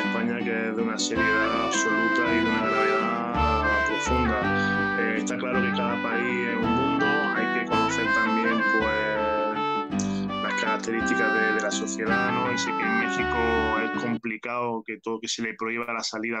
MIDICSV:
0, 0, Header, 1, 5, 480
1, 0, Start_track
1, 0, Key_signature, 1, "major"
1, 0, Tempo, 369914
1, 49, Time_signature, 3, 2, 24, 8
1, 2930, Tempo, 364299
1, 18630, End_track
2, 0, Start_track
2, 0, Title_t, "Trumpet"
2, 0, Program_c, 0, 56
2, 0, Note_on_c, 0, 71, 82
2, 283, Note_off_c, 0, 71, 0
2, 1503, Note_on_c, 0, 72, 88
2, 1867, Note_on_c, 0, 74, 81
2, 1887, Note_off_c, 0, 72, 0
2, 2248, Note_on_c, 0, 72, 84
2, 2268, Note_off_c, 0, 74, 0
2, 2907, Note_on_c, 0, 71, 94
2, 2926, Note_off_c, 0, 72, 0
2, 3158, Note_off_c, 0, 71, 0
2, 3166, Note_on_c, 0, 71, 94
2, 3379, Note_off_c, 0, 71, 0
2, 3387, Note_on_c, 0, 76, 83
2, 4083, Note_off_c, 0, 76, 0
2, 4364, Note_on_c, 0, 69, 94
2, 4706, Note_off_c, 0, 69, 0
2, 4731, Note_on_c, 0, 72, 82
2, 5094, Note_on_c, 0, 71, 87
2, 5114, Note_off_c, 0, 72, 0
2, 5302, Note_on_c, 0, 69, 86
2, 5322, Note_off_c, 0, 71, 0
2, 5566, Note_on_c, 0, 66, 78
2, 5586, Note_off_c, 0, 69, 0
2, 5790, Note_on_c, 0, 67, 81
2, 5810, Note_off_c, 0, 66, 0
2, 6755, Note_off_c, 0, 67, 0
2, 7232, Note_on_c, 0, 67, 72
2, 7504, Note_on_c, 0, 69, 70
2, 7524, Note_off_c, 0, 67, 0
2, 7732, Note_on_c, 0, 71, 78
2, 7752, Note_off_c, 0, 69, 0
2, 8014, Note_on_c, 0, 67, 69
2, 8033, Note_off_c, 0, 71, 0
2, 8153, Note_on_c, 0, 72, 56
2, 8173, Note_off_c, 0, 67, 0
2, 8237, Note_on_c, 0, 71, 77
2, 8257, Note_off_c, 0, 72, 0
2, 8686, Note_off_c, 0, 71, 0
2, 8694, Note_on_c, 0, 69, 85
2, 9135, Note_off_c, 0, 69, 0
2, 9164, Note_on_c, 0, 67, 81
2, 9604, Note_off_c, 0, 67, 0
2, 9627, Note_on_c, 0, 66, 81
2, 9969, Note_off_c, 0, 66, 0
2, 10096, Note_on_c, 0, 69, 102
2, 10354, Note_on_c, 0, 71, 92
2, 10374, Note_off_c, 0, 69, 0
2, 10562, Note_on_c, 0, 72, 96
2, 10581, Note_off_c, 0, 71, 0
2, 10839, Note_on_c, 0, 69, 87
2, 10858, Note_off_c, 0, 72, 0
2, 11072, Note_on_c, 0, 72, 94
2, 11091, Note_off_c, 0, 69, 0
2, 11165, Note_on_c, 0, 74, 88
2, 11184, Note_off_c, 0, 72, 0
2, 11267, Note_on_c, 0, 72, 90
2, 11287, Note_off_c, 0, 74, 0
2, 11545, Note_off_c, 0, 72, 0
2, 11559, Note_on_c, 0, 71, 87
2, 12025, Note_on_c, 0, 69, 75
2, 12045, Note_off_c, 0, 71, 0
2, 12512, Note_off_c, 0, 69, 0
2, 12533, Note_on_c, 0, 69, 77
2, 12872, Note_off_c, 0, 69, 0
2, 13511, Note_on_c, 0, 74, 75
2, 13777, Note_on_c, 0, 71, 83
2, 13797, Note_off_c, 0, 74, 0
2, 13979, Note_off_c, 0, 71, 0
2, 13993, Note_on_c, 0, 69, 84
2, 14101, Note_off_c, 0, 69, 0
2, 14233, Note_on_c, 0, 67, 90
2, 15595, Note_off_c, 0, 67, 0
2, 15896, Note_on_c, 0, 67, 90
2, 16145, Note_on_c, 0, 69, 80
2, 16164, Note_off_c, 0, 67, 0
2, 16361, Note_on_c, 0, 71, 78
2, 16381, Note_off_c, 0, 69, 0
2, 16647, Note_on_c, 0, 69, 76
2, 16667, Note_off_c, 0, 71, 0
2, 16857, Note_on_c, 0, 67, 84
2, 16877, Note_off_c, 0, 69, 0
2, 17114, Note_on_c, 0, 66, 84
2, 17134, Note_off_c, 0, 67, 0
2, 18564, Note_off_c, 0, 66, 0
2, 18630, End_track
3, 0, Start_track
3, 0, Title_t, "Violin section"
3, 0, Program_c, 1, 48
3, 0, Note_on_c, 1, 62, 53
3, 281, Note_off_c, 1, 62, 0
3, 1508, Note_on_c, 1, 64, 78
3, 1848, Note_off_c, 1, 64, 0
3, 1877, Note_on_c, 1, 66, 83
3, 2241, Note_off_c, 1, 66, 0
3, 2256, Note_on_c, 1, 64, 67
3, 2919, Note_off_c, 1, 64, 0
3, 2934, Note_on_c, 1, 64, 75
3, 3193, Note_off_c, 1, 64, 0
3, 3210, Note_on_c, 1, 62, 74
3, 3406, Note_off_c, 1, 62, 0
3, 3432, Note_on_c, 1, 67, 91
3, 4107, Note_off_c, 1, 67, 0
3, 4374, Note_on_c, 1, 62, 79
3, 4712, Note_off_c, 1, 62, 0
3, 4779, Note_on_c, 1, 64, 76
3, 5099, Note_off_c, 1, 64, 0
3, 5123, Note_on_c, 1, 62, 59
3, 5327, Note_off_c, 1, 62, 0
3, 5355, Note_on_c, 1, 60, 57
3, 5582, Note_on_c, 1, 57, 58
3, 5591, Note_off_c, 1, 60, 0
3, 5795, Note_off_c, 1, 57, 0
3, 5796, Note_on_c, 1, 59, 72
3, 6758, Note_off_c, 1, 59, 0
3, 18630, End_track
4, 0, Start_track
4, 0, Title_t, "Nylon-string guitar"
4, 0, Program_c, 2, 24
4, 42, Note_on_c, 2, 55, 75
4, 49, Note_on_c, 2, 59, 80
4, 51, Note_on_c, 2, 62, 81
4, 57, Note_on_c, 2, 66, 72
4, 496, Note_off_c, 2, 55, 0
4, 502, Note_off_c, 2, 59, 0
4, 511, Note_on_c, 2, 55, 60
4, 513, Note_off_c, 2, 66, 0
4, 515, Note_off_c, 2, 62, 0
4, 518, Note_on_c, 2, 59, 57
4, 528, Note_on_c, 2, 66, 70
4, 531, Note_on_c, 2, 62, 57
4, 991, Note_off_c, 2, 55, 0
4, 993, Note_off_c, 2, 59, 0
4, 1006, Note_on_c, 2, 55, 60
4, 1007, Note_off_c, 2, 62, 0
4, 1009, Note_on_c, 2, 59, 63
4, 1013, Note_off_c, 2, 66, 0
4, 1022, Note_on_c, 2, 62, 70
4, 1028, Note_on_c, 2, 66, 59
4, 1259, Note_off_c, 2, 66, 0
4, 1267, Note_off_c, 2, 62, 0
4, 1272, Note_off_c, 2, 55, 0
4, 1274, Note_off_c, 2, 59, 0
4, 1275, Note_on_c, 2, 66, 41
4, 1283, Note_on_c, 2, 62, 45
4, 1294, Note_on_c, 2, 59, 33
4, 1494, Note_on_c, 2, 45, 74
4, 1497, Note_off_c, 2, 59, 0
4, 1497, Note_off_c, 2, 66, 0
4, 1500, Note_off_c, 2, 62, 0
4, 1502, Note_on_c, 2, 57, 77
4, 1505, Note_on_c, 2, 60, 80
4, 1507, Note_on_c, 2, 52, 71
4, 1510, Note_on_c, 2, 64, 68
4, 1953, Note_off_c, 2, 52, 0
4, 1968, Note_on_c, 2, 52, 52
4, 1972, Note_off_c, 2, 57, 0
4, 1975, Note_off_c, 2, 60, 0
4, 1976, Note_off_c, 2, 45, 0
4, 1981, Note_off_c, 2, 64, 0
4, 1987, Note_on_c, 2, 57, 51
4, 1990, Note_on_c, 2, 60, 60
4, 1997, Note_on_c, 2, 64, 62
4, 2232, Note_off_c, 2, 52, 0
4, 2234, Note_off_c, 2, 64, 0
4, 2239, Note_off_c, 2, 60, 0
4, 2242, Note_off_c, 2, 57, 0
4, 2249, Note_on_c, 2, 64, 50
4, 2255, Note_on_c, 2, 60, 38
4, 2262, Note_on_c, 2, 57, 41
4, 2449, Note_off_c, 2, 57, 0
4, 2450, Note_off_c, 2, 60, 0
4, 2450, Note_on_c, 2, 52, 57
4, 2462, Note_off_c, 2, 64, 0
4, 2464, Note_on_c, 2, 57, 58
4, 2465, Note_on_c, 2, 60, 63
4, 2475, Note_on_c, 2, 64, 62
4, 2696, Note_off_c, 2, 64, 0
4, 2703, Note_off_c, 2, 60, 0
4, 2711, Note_on_c, 2, 64, 44
4, 2712, Note_off_c, 2, 52, 0
4, 2716, Note_off_c, 2, 57, 0
4, 2719, Note_on_c, 2, 60, 47
4, 2731, Note_on_c, 2, 57, 36
4, 2930, Note_off_c, 2, 64, 0
4, 2934, Note_off_c, 2, 60, 0
4, 2940, Note_off_c, 2, 57, 0
4, 2946, Note_on_c, 2, 47, 81
4, 2950, Note_on_c, 2, 40, 78
4, 2953, Note_on_c, 2, 52, 76
4, 2957, Note_on_c, 2, 64, 80
4, 2958, Note_on_c, 2, 55, 76
4, 2967, Note_on_c, 2, 59, 87
4, 3392, Note_off_c, 2, 52, 0
4, 3401, Note_off_c, 2, 55, 0
4, 3401, Note_off_c, 2, 59, 0
4, 3403, Note_off_c, 2, 64, 0
4, 3408, Note_on_c, 2, 52, 53
4, 3416, Note_on_c, 2, 55, 51
4, 3417, Note_on_c, 2, 59, 53
4, 3419, Note_off_c, 2, 47, 0
4, 3419, Note_on_c, 2, 64, 67
4, 3421, Note_off_c, 2, 40, 0
4, 3878, Note_off_c, 2, 52, 0
4, 3884, Note_off_c, 2, 55, 0
4, 3887, Note_off_c, 2, 59, 0
4, 3893, Note_off_c, 2, 64, 0
4, 3894, Note_on_c, 2, 52, 58
4, 3900, Note_on_c, 2, 55, 63
4, 3903, Note_on_c, 2, 59, 68
4, 3915, Note_on_c, 2, 64, 69
4, 4355, Note_off_c, 2, 52, 0
4, 4361, Note_on_c, 2, 50, 72
4, 4370, Note_off_c, 2, 59, 0
4, 4371, Note_off_c, 2, 55, 0
4, 4375, Note_on_c, 2, 62, 93
4, 4376, Note_on_c, 2, 57, 78
4, 4378, Note_off_c, 2, 64, 0
4, 4385, Note_on_c, 2, 67, 75
4, 4820, Note_off_c, 2, 57, 0
4, 4833, Note_off_c, 2, 50, 0
4, 4835, Note_on_c, 2, 57, 58
4, 4837, Note_off_c, 2, 67, 0
4, 4838, Note_on_c, 2, 50, 62
4, 4841, Note_off_c, 2, 62, 0
4, 4847, Note_on_c, 2, 62, 55
4, 4852, Note_on_c, 2, 67, 60
4, 5290, Note_off_c, 2, 57, 0
4, 5302, Note_off_c, 2, 50, 0
4, 5305, Note_on_c, 2, 57, 65
4, 5307, Note_on_c, 2, 50, 57
4, 5311, Note_off_c, 2, 67, 0
4, 5314, Note_off_c, 2, 62, 0
4, 5317, Note_on_c, 2, 66, 64
4, 5319, Note_on_c, 2, 60, 59
4, 5547, Note_off_c, 2, 66, 0
4, 5560, Note_off_c, 2, 60, 0
4, 5563, Note_on_c, 2, 66, 39
4, 5566, Note_off_c, 2, 57, 0
4, 5567, Note_off_c, 2, 50, 0
4, 5576, Note_on_c, 2, 60, 34
4, 5580, Note_on_c, 2, 57, 32
4, 5785, Note_off_c, 2, 66, 0
4, 5792, Note_off_c, 2, 60, 0
4, 5794, Note_off_c, 2, 57, 0
4, 5801, Note_on_c, 2, 43, 73
4, 5801, Note_on_c, 2, 50, 82
4, 5808, Note_on_c, 2, 67, 82
4, 5812, Note_on_c, 2, 55, 81
4, 5812, Note_on_c, 2, 62, 86
4, 5813, Note_on_c, 2, 59, 88
4, 6243, Note_off_c, 2, 55, 0
4, 6243, Note_off_c, 2, 62, 0
4, 6248, Note_off_c, 2, 59, 0
4, 6249, Note_on_c, 2, 55, 55
4, 6254, Note_on_c, 2, 59, 53
4, 6259, Note_on_c, 2, 62, 68
4, 6267, Note_off_c, 2, 67, 0
4, 6273, Note_on_c, 2, 67, 61
4, 6274, Note_off_c, 2, 43, 0
4, 6274, Note_off_c, 2, 50, 0
4, 6498, Note_off_c, 2, 67, 0
4, 6514, Note_on_c, 2, 67, 53
4, 6516, Note_off_c, 2, 62, 0
4, 6520, Note_off_c, 2, 55, 0
4, 6522, Note_off_c, 2, 59, 0
4, 6532, Note_on_c, 2, 62, 45
4, 6543, Note_on_c, 2, 59, 38
4, 6545, Note_on_c, 2, 55, 45
4, 6732, Note_off_c, 2, 55, 0
4, 6732, Note_off_c, 2, 59, 0
4, 6744, Note_off_c, 2, 62, 0
4, 6747, Note_off_c, 2, 67, 0
4, 6748, Note_on_c, 2, 55, 58
4, 6748, Note_on_c, 2, 59, 65
4, 6760, Note_on_c, 2, 62, 72
4, 6762, Note_on_c, 2, 67, 69
4, 7248, Note_off_c, 2, 62, 0
4, 7248, Note_on_c, 2, 43, 61
4, 7254, Note_on_c, 2, 50, 67
4, 7255, Note_off_c, 2, 55, 0
4, 7256, Note_off_c, 2, 59, 0
4, 7261, Note_on_c, 2, 55, 79
4, 7262, Note_on_c, 2, 59, 65
4, 7264, Note_off_c, 2, 67, 0
4, 7269, Note_on_c, 2, 67, 69
4, 7271, Note_on_c, 2, 62, 74
4, 7710, Note_off_c, 2, 59, 0
4, 7711, Note_off_c, 2, 55, 0
4, 7721, Note_off_c, 2, 62, 0
4, 7724, Note_off_c, 2, 67, 0
4, 7726, Note_on_c, 2, 59, 54
4, 7727, Note_on_c, 2, 55, 49
4, 7730, Note_off_c, 2, 43, 0
4, 7733, Note_off_c, 2, 50, 0
4, 7737, Note_on_c, 2, 62, 57
4, 7739, Note_on_c, 2, 67, 50
4, 7985, Note_off_c, 2, 67, 0
4, 7989, Note_off_c, 2, 59, 0
4, 7990, Note_off_c, 2, 55, 0
4, 7995, Note_off_c, 2, 62, 0
4, 8001, Note_on_c, 2, 67, 43
4, 8011, Note_on_c, 2, 62, 37
4, 8016, Note_on_c, 2, 59, 34
4, 8034, Note_on_c, 2, 55, 30
4, 8201, Note_off_c, 2, 55, 0
4, 8212, Note_off_c, 2, 59, 0
4, 8216, Note_on_c, 2, 55, 49
4, 8218, Note_off_c, 2, 62, 0
4, 8218, Note_off_c, 2, 67, 0
4, 8228, Note_on_c, 2, 59, 61
4, 8234, Note_on_c, 2, 62, 53
4, 8244, Note_on_c, 2, 67, 57
4, 8476, Note_off_c, 2, 55, 0
4, 8477, Note_off_c, 2, 67, 0
4, 8482, Note_off_c, 2, 59, 0
4, 8485, Note_off_c, 2, 62, 0
4, 8493, Note_on_c, 2, 67, 48
4, 8504, Note_on_c, 2, 62, 33
4, 8511, Note_on_c, 2, 59, 40
4, 8519, Note_on_c, 2, 55, 33
4, 8683, Note_off_c, 2, 55, 0
4, 8687, Note_on_c, 2, 40, 80
4, 8689, Note_on_c, 2, 47, 78
4, 8690, Note_off_c, 2, 59, 0
4, 8696, Note_off_c, 2, 67, 0
4, 8697, Note_on_c, 2, 52, 69
4, 8699, Note_on_c, 2, 55, 72
4, 8700, Note_off_c, 2, 62, 0
4, 8701, Note_on_c, 2, 64, 77
4, 8705, Note_on_c, 2, 59, 81
4, 9158, Note_off_c, 2, 52, 0
4, 9165, Note_off_c, 2, 40, 0
4, 9166, Note_off_c, 2, 47, 0
4, 9171, Note_off_c, 2, 55, 0
4, 9172, Note_off_c, 2, 64, 0
4, 9174, Note_off_c, 2, 59, 0
4, 9174, Note_on_c, 2, 52, 55
4, 9185, Note_on_c, 2, 55, 56
4, 9193, Note_on_c, 2, 59, 60
4, 9199, Note_on_c, 2, 64, 57
4, 9420, Note_off_c, 2, 64, 0
4, 9428, Note_off_c, 2, 52, 0
4, 9428, Note_off_c, 2, 59, 0
4, 9429, Note_off_c, 2, 55, 0
4, 9436, Note_on_c, 2, 64, 44
4, 9444, Note_on_c, 2, 59, 45
4, 9445, Note_on_c, 2, 55, 39
4, 9458, Note_on_c, 2, 52, 38
4, 9625, Note_off_c, 2, 52, 0
4, 9626, Note_off_c, 2, 55, 0
4, 9639, Note_off_c, 2, 64, 0
4, 9640, Note_on_c, 2, 52, 54
4, 9641, Note_off_c, 2, 59, 0
4, 9642, Note_on_c, 2, 55, 60
4, 9655, Note_on_c, 2, 64, 60
4, 9657, Note_on_c, 2, 59, 68
4, 10106, Note_off_c, 2, 52, 0
4, 10110, Note_off_c, 2, 55, 0
4, 10117, Note_off_c, 2, 64, 0
4, 10118, Note_off_c, 2, 59, 0
4, 10119, Note_on_c, 2, 45, 92
4, 10121, Note_on_c, 2, 52, 75
4, 10130, Note_on_c, 2, 57, 75
4, 10136, Note_on_c, 2, 64, 95
4, 10139, Note_on_c, 2, 60, 78
4, 10566, Note_off_c, 2, 52, 0
4, 10579, Note_off_c, 2, 57, 0
4, 10582, Note_on_c, 2, 52, 60
4, 10584, Note_off_c, 2, 60, 0
4, 10589, Note_off_c, 2, 45, 0
4, 10591, Note_off_c, 2, 64, 0
4, 10595, Note_on_c, 2, 57, 53
4, 10600, Note_on_c, 2, 60, 62
4, 10607, Note_on_c, 2, 64, 65
4, 10831, Note_off_c, 2, 64, 0
4, 10836, Note_off_c, 2, 60, 0
4, 10842, Note_off_c, 2, 52, 0
4, 10846, Note_on_c, 2, 64, 50
4, 10848, Note_off_c, 2, 57, 0
4, 10852, Note_on_c, 2, 60, 41
4, 10872, Note_on_c, 2, 57, 41
4, 11057, Note_off_c, 2, 57, 0
4, 11063, Note_off_c, 2, 64, 0
4, 11066, Note_off_c, 2, 60, 0
4, 11067, Note_on_c, 2, 52, 61
4, 11073, Note_on_c, 2, 57, 67
4, 11083, Note_on_c, 2, 60, 58
4, 11083, Note_on_c, 2, 64, 65
4, 11322, Note_off_c, 2, 64, 0
4, 11324, Note_off_c, 2, 52, 0
4, 11326, Note_off_c, 2, 57, 0
4, 11331, Note_off_c, 2, 60, 0
4, 11338, Note_on_c, 2, 64, 42
4, 11351, Note_on_c, 2, 60, 38
4, 11364, Note_on_c, 2, 57, 37
4, 11537, Note_off_c, 2, 57, 0
4, 11549, Note_off_c, 2, 64, 0
4, 11553, Note_on_c, 2, 57, 90
4, 11555, Note_off_c, 2, 60, 0
4, 11557, Note_on_c, 2, 50, 78
4, 11567, Note_on_c, 2, 62, 87
4, 11568, Note_on_c, 2, 66, 86
4, 12030, Note_off_c, 2, 57, 0
4, 12032, Note_off_c, 2, 50, 0
4, 12037, Note_off_c, 2, 62, 0
4, 12037, Note_off_c, 2, 66, 0
4, 12049, Note_on_c, 2, 50, 47
4, 12058, Note_on_c, 2, 57, 57
4, 12059, Note_on_c, 2, 66, 60
4, 12063, Note_on_c, 2, 62, 48
4, 12293, Note_off_c, 2, 66, 0
4, 12301, Note_off_c, 2, 50, 0
4, 12301, Note_off_c, 2, 62, 0
4, 12305, Note_off_c, 2, 57, 0
4, 12308, Note_on_c, 2, 66, 38
4, 12316, Note_on_c, 2, 62, 37
4, 12323, Note_on_c, 2, 57, 33
4, 12506, Note_off_c, 2, 57, 0
4, 12522, Note_off_c, 2, 66, 0
4, 12522, Note_on_c, 2, 50, 57
4, 12522, Note_on_c, 2, 57, 51
4, 12526, Note_off_c, 2, 62, 0
4, 12539, Note_on_c, 2, 62, 51
4, 12543, Note_on_c, 2, 66, 52
4, 12781, Note_off_c, 2, 50, 0
4, 12781, Note_off_c, 2, 57, 0
4, 12784, Note_off_c, 2, 66, 0
4, 12790, Note_off_c, 2, 62, 0
4, 12800, Note_on_c, 2, 66, 41
4, 12812, Note_on_c, 2, 57, 32
4, 12813, Note_on_c, 2, 62, 30
4, 13007, Note_off_c, 2, 62, 0
4, 13010, Note_off_c, 2, 66, 0
4, 13012, Note_on_c, 2, 50, 77
4, 13014, Note_off_c, 2, 57, 0
4, 13015, Note_on_c, 2, 43, 74
4, 13019, Note_on_c, 2, 59, 93
4, 13021, Note_on_c, 2, 55, 85
4, 13023, Note_on_c, 2, 62, 88
4, 13028, Note_on_c, 2, 67, 74
4, 13489, Note_off_c, 2, 59, 0
4, 13491, Note_off_c, 2, 50, 0
4, 13491, Note_off_c, 2, 55, 0
4, 13492, Note_off_c, 2, 43, 0
4, 13496, Note_off_c, 2, 62, 0
4, 13496, Note_on_c, 2, 55, 52
4, 13504, Note_on_c, 2, 59, 53
4, 13511, Note_on_c, 2, 62, 57
4, 13512, Note_off_c, 2, 67, 0
4, 13517, Note_on_c, 2, 67, 55
4, 13973, Note_off_c, 2, 59, 0
4, 13977, Note_off_c, 2, 55, 0
4, 13977, Note_off_c, 2, 62, 0
4, 13983, Note_on_c, 2, 55, 50
4, 13991, Note_on_c, 2, 59, 52
4, 14004, Note_off_c, 2, 67, 0
4, 14004, Note_on_c, 2, 62, 53
4, 14009, Note_on_c, 2, 67, 54
4, 14441, Note_off_c, 2, 59, 0
4, 14446, Note_on_c, 2, 60, 75
4, 14448, Note_off_c, 2, 55, 0
4, 14453, Note_on_c, 2, 55, 65
4, 14454, Note_off_c, 2, 62, 0
4, 14458, Note_off_c, 2, 67, 0
4, 14463, Note_on_c, 2, 67, 82
4, 14464, Note_on_c, 2, 64, 74
4, 14900, Note_off_c, 2, 55, 0
4, 14905, Note_off_c, 2, 60, 0
4, 14907, Note_off_c, 2, 64, 0
4, 14915, Note_on_c, 2, 55, 61
4, 14920, Note_off_c, 2, 67, 0
4, 14921, Note_on_c, 2, 60, 60
4, 14923, Note_on_c, 2, 64, 66
4, 14938, Note_on_c, 2, 67, 71
4, 15370, Note_off_c, 2, 55, 0
4, 15371, Note_off_c, 2, 64, 0
4, 15374, Note_off_c, 2, 60, 0
4, 15386, Note_off_c, 2, 67, 0
4, 15386, Note_on_c, 2, 55, 65
4, 15387, Note_on_c, 2, 64, 62
4, 15390, Note_on_c, 2, 60, 61
4, 15401, Note_on_c, 2, 67, 66
4, 15834, Note_off_c, 2, 55, 0
4, 15836, Note_off_c, 2, 67, 0
4, 15841, Note_on_c, 2, 45, 84
4, 15845, Note_off_c, 2, 60, 0
4, 15850, Note_on_c, 2, 52, 68
4, 15850, Note_on_c, 2, 55, 83
4, 15852, Note_off_c, 2, 64, 0
4, 15852, Note_on_c, 2, 67, 90
4, 15857, Note_on_c, 2, 61, 85
4, 16329, Note_off_c, 2, 45, 0
4, 16330, Note_off_c, 2, 52, 0
4, 16333, Note_off_c, 2, 55, 0
4, 16334, Note_off_c, 2, 67, 0
4, 16337, Note_off_c, 2, 61, 0
4, 16346, Note_on_c, 2, 52, 57
4, 16354, Note_on_c, 2, 55, 48
4, 16361, Note_on_c, 2, 61, 65
4, 16366, Note_on_c, 2, 67, 69
4, 16807, Note_off_c, 2, 52, 0
4, 16809, Note_off_c, 2, 55, 0
4, 16821, Note_off_c, 2, 61, 0
4, 16822, Note_on_c, 2, 52, 53
4, 16825, Note_on_c, 2, 55, 60
4, 16828, Note_off_c, 2, 67, 0
4, 16836, Note_on_c, 2, 61, 54
4, 16843, Note_on_c, 2, 67, 57
4, 17081, Note_off_c, 2, 52, 0
4, 17082, Note_off_c, 2, 55, 0
4, 17082, Note_off_c, 2, 67, 0
4, 17088, Note_off_c, 2, 61, 0
4, 17098, Note_on_c, 2, 67, 39
4, 17104, Note_on_c, 2, 61, 45
4, 17118, Note_on_c, 2, 55, 38
4, 17310, Note_off_c, 2, 67, 0
4, 17310, Note_on_c, 2, 50, 88
4, 17313, Note_off_c, 2, 61, 0
4, 17318, Note_off_c, 2, 55, 0
4, 17323, Note_on_c, 2, 57, 68
4, 17323, Note_on_c, 2, 62, 74
4, 17336, Note_on_c, 2, 66, 92
4, 17793, Note_off_c, 2, 50, 0
4, 17799, Note_off_c, 2, 62, 0
4, 17800, Note_off_c, 2, 57, 0
4, 17806, Note_off_c, 2, 66, 0
4, 17812, Note_on_c, 2, 50, 57
4, 17820, Note_on_c, 2, 57, 53
4, 17827, Note_on_c, 2, 62, 65
4, 17836, Note_on_c, 2, 66, 61
4, 18049, Note_off_c, 2, 66, 0
4, 18065, Note_on_c, 2, 66, 47
4, 18066, Note_off_c, 2, 50, 0
4, 18068, Note_off_c, 2, 62, 0
4, 18070, Note_off_c, 2, 57, 0
4, 18084, Note_on_c, 2, 62, 47
4, 18090, Note_on_c, 2, 57, 39
4, 18285, Note_off_c, 2, 66, 0
4, 18294, Note_off_c, 2, 62, 0
4, 18297, Note_off_c, 2, 57, 0
4, 18308, Note_on_c, 2, 50, 57
4, 18317, Note_on_c, 2, 57, 57
4, 18322, Note_on_c, 2, 66, 69
4, 18323, Note_on_c, 2, 62, 69
4, 18557, Note_off_c, 2, 66, 0
4, 18560, Note_off_c, 2, 62, 0
4, 18561, Note_off_c, 2, 50, 0
4, 18565, Note_off_c, 2, 57, 0
4, 18573, Note_on_c, 2, 66, 51
4, 18576, Note_on_c, 2, 62, 44
4, 18589, Note_on_c, 2, 57, 38
4, 18630, Note_off_c, 2, 57, 0
4, 18630, Note_off_c, 2, 62, 0
4, 18630, Note_off_c, 2, 66, 0
4, 18630, End_track
5, 0, Start_track
5, 0, Title_t, "Upright bass"
5, 0, Program_c, 3, 32
5, 1494, Note_on_c, 3, 33, 94
5, 2118, Note_off_c, 3, 33, 0
5, 2933, Note_on_c, 3, 28, 85
5, 3555, Note_off_c, 3, 28, 0
5, 4360, Note_on_c, 3, 38, 113
5, 4979, Note_off_c, 3, 38, 0
5, 5299, Note_on_c, 3, 38, 80
5, 5612, Note_off_c, 3, 38, 0
5, 5772, Note_on_c, 3, 31, 98
5, 6405, Note_off_c, 3, 31, 0
5, 7236, Note_on_c, 3, 31, 80
5, 7868, Note_off_c, 3, 31, 0
5, 8676, Note_on_c, 3, 28, 97
5, 9297, Note_off_c, 3, 28, 0
5, 10105, Note_on_c, 3, 33, 80
5, 10725, Note_off_c, 3, 33, 0
5, 11542, Note_on_c, 3, 38, 86
5, 12173, Note_off_c, 3, 38, 0
5, 12996, Note_on_c, 3, 31, 81
5, 13624, Note_off_c, 3, 31, 0
5, 14441, Note_on_c, 3, 31, 77
5, 15054, Note_off_c, 3, 31, 0
5, 15871, Note_on_c, 3, 33, 84
5, 16490, Note_off_c, 3, 33, 0
5, 17302, Note_on_c, 3, 38, 78
5, 17938, Note_off_c, 3, 38, 0
5, 18630, End_track
0, 0, End_of_file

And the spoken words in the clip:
España, que es de una seriedad absoluta y de una gravedad profunda. Eh, está claro que cada país es un mundo, hay que conocer también pues las características de, la sociedad, ¿no? Y sé que en México es complicado que todo que se le prohíba la salida